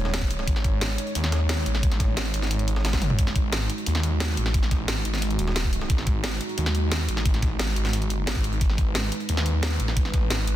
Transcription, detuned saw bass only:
0.00 0.46 D#1 loud
0.47 0.97 G#1 medium
1.15 1.65 D#2 loud
1.66 2.16 A1 loud
2.17 2.33 G#1 loud
2.34 2.93 G#1 loud
2.93 3.17 G1 loud
3.19 3.68 G#1 medium
3.87 4.36 D#2 medium
4.37 4.87 A1 loud
4.88 5.04 G#1 loud
5.05 5.38 G#1 loud
5.39 5.89 D#1 loud
5.90 6.39 G#1 loud
6.58 7.07 D#2 medium
7.09 7.58 A1 loud
7.59 7.75 G#1 loud
7.76 8.26 G#1 loud
8.27 8.60 G#1 loud
8.61 9.11 G#1 medium
9.29 9.78 D#2 medium
9.80 10.29 A1 loud
10.31 10.46 G#1 loud
10.47 10.55 G#1 loud

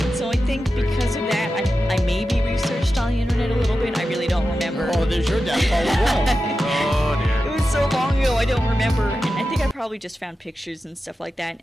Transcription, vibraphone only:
0.02 0.31 B4 medium
0.66 1.28 G#4 medium
1.29 1.60 B4 medium
1.65 2.27 C#5 medium
2.30 2.79 C#5 medium
3.31 3.92 A4 loud
3.96 4.25 B4 medium
4.28 4.90 C5 medium
4.93 5.23 A4 medium
5.27 5.57 B4 medium
5.92 6.55 G#5 medium
6.59 6.89 B5 medium
6.92 7.54 C#6 medium
7.58 8.08 C#6 medium
8.57 9.19 A5 medium
9.23 9.53 B5 medium

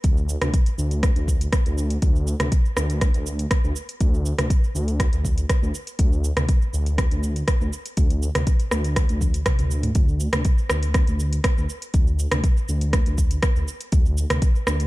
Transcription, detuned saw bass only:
0.04 0.36 D2 loud
0.42 0.50 D2 medium
0.78 1.11 D2 medium
1.16 1.48 D2 medium
1.65 1.97 D2 medium
2.02 2.35 D2 loud
2.40 2.49 D2 medium
2.77 3.09 D2 medium
3.14 3.46 D2 medium
3.64 3.73 D2 loud
4.01 4.33 D2 loud
4.38 4.47 D2 medium
4.75 5.07 D2 medium
5.12 5.44 D2 medium
5.62 5.71 D2 loud
5.99 6.31 D2 loud
6.36 6.45 D2 medium
6.73 7.06 D2 medium
7.11 7.43 D2 medium
7.61 7.69 D2 loud
7.97 8.30 D2 loud
8.35 8.44 D2 medium
8.72 9.04 D2 medium
9.09 9.41 D2 medium
9.59 9.91 D2 medium
9.95 10.28 D2 loud
10.33 10.42 D2 loud
10.70 11.02 D2 medium
11.08 11.40 D2 medium
11.57 11.66 D2 medium
11.94 12.26 D2 loud
12.32 12.41 D2 medium
12.69 13.01 D2 medium
13.06 13.38 D2 medium
13.56 13.65 D2 medium
13.92 14.25 D2 loud
14.30 14.39 D2 medium
14.67 14.87 D2 medium

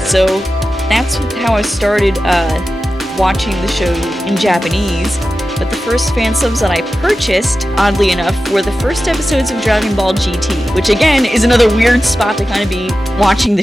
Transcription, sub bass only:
0.45 0.60 C2 medium
0.62 1.12 C2 loud
1.13 1.29 E2 loud
1.98 2.48 A1 loud
2.50 2.65 C2 loud
2.67 2.74 E1 loud
3.18 3.33 A1 medium
3.35 3.85 G1 loud
3.86 4.01 C2 loud
4.71 5.21 C2 loud
5.22 5.38 E2 loud
5.39 5.47 G1 medium
5.91 6.06 C2 medium
6.08 6.57 C2 loud
6.59 6.74 E2 loud
7.44 7.94 A1 loud
7.95 8.10 C2 loud
8.12 8.20 E1 medium
8.63 8.79 A1 medium
8.80 9.30 G1 loud
9.31 9.47 C2 loud
10.17 10.66 C2 loud
10.68 10.83 E2 loud
10.85 10.93 G1 medium
11.36 11.51 C2 medium
11.53 12.03 C2 loud
12.04 12.19 E2 loud
12.89 13.39 A1 loud
13.40 13.46 C2 loud

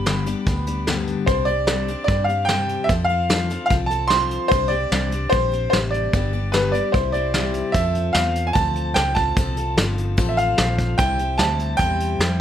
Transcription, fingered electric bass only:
0.00 0.33 G1 medium
0.46 1.14 D2 medium
1.27 1.95 C2 medium
2.08 2.76 G2 medium
2.89 3.56 F2 medium
3.71 4.38 C2 medium
4.51 4.85 C2 medium
4.92 5.26 C2 loud
5.33 5.67 A#1 medium
5.73 6.07 A1 medium
6.13 6.80 G1 medium
6.94 7.61 C2 medium
7.74 8.14 F2 medium
8.15 8.54 E2 loud
8.55 8.95 D2 medium
8.96 9.35 C#2 loud
9.36 9.76 C2 medium
9.77 10.16 G1 loud
10.18 10.57 A1 medium
10.58 10.97 A#1 loud
10.99 11.38 C2 medium
11.39 11.78 D2 loud
11.79 12.18 E2 medium
12.19 12.40 F2 loud

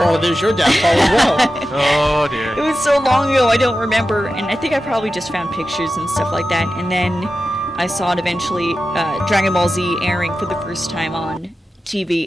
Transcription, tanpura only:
0.00 0.48 D2 medium
0.00 1.09 A2 medium
0.00 1.70 D3 medium
0.49 2.89 D2 medium
1.09 3.47 A2 medium
1.70 2.29 D3 medium
2.29 4.08 D3 medium
2.89 5.25 D2 medium
3.48 5.85 A2 medium
4.08 4.69 D3 medium
4.69 6.44 D3 medium
5.26 7.62 D2 medium
5.85 8.22 A2 medium
6.44 7.03 D3 medium
7.03 8.81 D3 medium
7.62 10.00 D2 medium
8.22 10.59 A2 medium
8.81 9.41 D3 medium
9.41 11.19 D3 medium
10.01 11.37 D2 medium
10.59 11.37 A2 medium
11.19 11.37 D3 medium

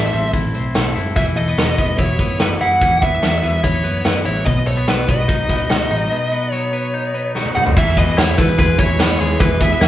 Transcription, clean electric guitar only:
0.00 1.16 A2 medium
0.00 0.74 A3 medium
0.00 0.12 C4 soft
0.00 0.33 E4 medium
0.13 0.54 C4 medium
0.33 0.95 E4 medium
0.55 1.21 C4 medium
0.75 1.20 A3 medium
0.96 1.61 E4 medium
1.16 2.81 E3 medium
1.36 1.48 A3 medium
1.48 1.77 B3 soft
1.58 2.41 F#3 medium
1.78 2.19 B3 medium
1.99 2.60 E4 medium
2.20 3.01 B3 medium
2.41 3.22 F#3 medium
2.61 3.62 E4 medium
2.82 4.47 E3 medium
3.02 3.43 B3 soft
3.22 4.04 F#3 medium
3.43 3.84 B3 medium
3.63 4.24 E4 medium
3.84 4.66 B3 medium
4.05 4.87 F#3 medium
4.25 4.50 E4 medium
4.46 6.11 B2 medium
4.66 4.77 A3 medium
4.77 5.07 B3 soft
4.87 5.68 F#3 medium
5.08 5.49 B3 medium
5.28 5.90 D#4 medium
5.49 6.31 B3 medium
5.69 6.51 F#3 medium
5.91 6.93 D#4 medium
6.12 7.76 B2 medium
6.32 6.72 B3 medium
6.52 7.34 F#3 medium
6.73 7.14 B3 medium
6.94 7.55 D#4 medium
7.14 7.96 B3 medium
7.36 7.81 F#3 medium
7.56 7.81 D#4 medium
7.77 9.39 E3 medium
7.97 8.37 B3 medium
8.17 8.78 E4 medium
8.38 8.49 A3 medium
8.49 8.98 B3 medium
8.58 9.20 G#3 medium
8.79 9.79 E4 medium
8.99 9.60 B3 medium
9.21 9.88 G#3 medium
9.40 9.88 E3 medium
9.61 9.88 B3 medium
9.81 9.88 E4 medium

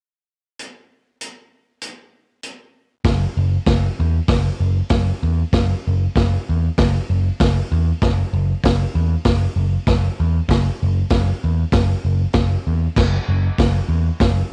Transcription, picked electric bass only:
3.05 3.24 F#1 loud
3.37 3.56 F#1 medium
3.67 3.87 F#1 medium
4.00 4.19 E2 medium
4.28 4.48 F#1 loud
4.60 4.80 F#1 medium
4.91 5.10 F#1 medium
5.23 5.42 E2 loud
5.53 5.72 F#1 loud
5.87 6.06 F#1 loud
6.16 6.35 F#1 medium
6.49 6.68 E2 medium
6.78 6.97 F#1 loud
7.10 7.29 F#1 medium
7.41 7.60 F#1 loud
7.72 7.91 E2 medium
8.03 8.22 F#1 loud
8.33 8.52 F#1 loud
8.64 8.83 F#1 medium
8.95 9.14 E2 medium
9.26 9.45 F#1 loud
9.56 9.75 F#1 medium
9.88 10.07 F#1 loud
10.20 10.39 E2 medium
10.48 10.68 F#1 loud
10.83 11.01 F#1 loud
11.11 11.30 F#1 medium
11.44 11.63 E2 medium
11.73 11.92 F#1 loud
12.05 12.24 F#1 medium
12.35 12.55 F#1 medium
12.67 12.86 E2 medium
12.97 13.17 F#1 medium
13.29 13.48 F#1 medium
13.59 13.79 F#1 medium
13.89 14.09 E2 medium
14.21 14.40 F#1 loud

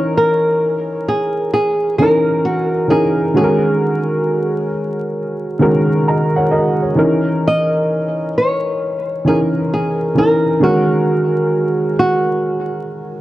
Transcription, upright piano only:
0.00 1.02 E3 medium
0.00 1.03 C#4 medium
0.00 1.04 D#4 medium
0.00 3.35 G#4 soft
0.00 1.04 A#4 loud
0.00 3.35 C#5 medium
1.99 2.68 E3 medium
1.99 2.69 C#4 medium
1.99 2.70 D#4 medium
1.99 2.70 A#4 medium
2.88 3.24 E3 medium
2.88 3.25 C#4 medium
2.88 3.25 D#4 medium
2.88 3.26 A#4 medium
3.34 4.65 D#3 medium
3.34 4.66 G#3 medium
3.34 4.66 C#4 medium
3.34 4.66 F#4 medium
3.34 3.44 A4 medium
3.44 4.70 A#4 medium
5.59 6.30 D#3 medium
5.59 6.31 G#3 medium
5.59 6.31 C#4 medium
5.59 6.32 F#4 medium
5.59 6.07 A#4 medium
6.08 6.35 D#5 medium
6.08 6.35 A#5 medium
6.36 6.52 C#5 medium
6.36 6.51 F#5 medium
6.51 6.80 A#4 medium
6.51 6.79 D#5 medium
6.82 7.25 G#4 soft
6.82 7.25 C#5 medium
6.95 8.28 E3 medium
6.95 8.28 C#4 medium
6.95 8.29 D#4 medium
6.95 8.29 A#4 medium
9.25 9.95 E3 medium
9.25 9.96 C#4 medium
9.25 9.96 D#4 medium
9.25 9.97 A#4 medium
10.15 10.51 E3 medium
10.15 10.52 C#4 medium
10.15 10.53 D#4 medium
10.15 10.53 A#4 medium
10.60 11.92 D#3 medium
10.60 11.92 G#3 medium
10.60 11.93 C#4 medium
10.60 11.93 F#4 medium
10.60 11.94 A#4 medium

